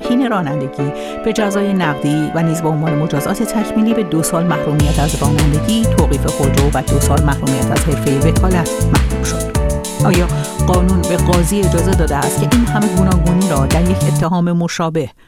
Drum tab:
CC |----------------|----------------|x---------------|----------------|
HH |----------------|----------------|xxoxxxoxxxoxxxox|xxoxxxoxxxoxxxox|
SH |----------------|----------------|xxxxxxxxxxxxxxxx|xxxxxxxxxxxxxxxx|
CP |----------------|----------------|----x-------x---|----x-------x---|
SD |----------------|----------------|----o-------o---|----o-------o---|
BD |----------------|----------------|o---o---o---o---|o---o---o---o---|

CC |----------------|----------------|
HH |xxoxxxoxxxoxxxox|xxoxxxoxxxoxxxox|
SH |xxxxxxxxxxxxxxxx|xxxxxxxxxxxxxxxx|
CP |----x-------x---|----x-------x---|
SD |----o-------o---|----o-------o---|
BD |o---o---o---o---|o---o---o---o---|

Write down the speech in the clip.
حین رانندگی به جزای نقدی و نیز به عنوان مجازات تکمیلی به دو سال محرومیت از رانندگی، توقیف خودرو و دو سال محرومیت از حرفه وکالت محکوم شد. آیا قانون به قاضی اجازه داده است که این همه گوناگونی را در یک اتهام مشابه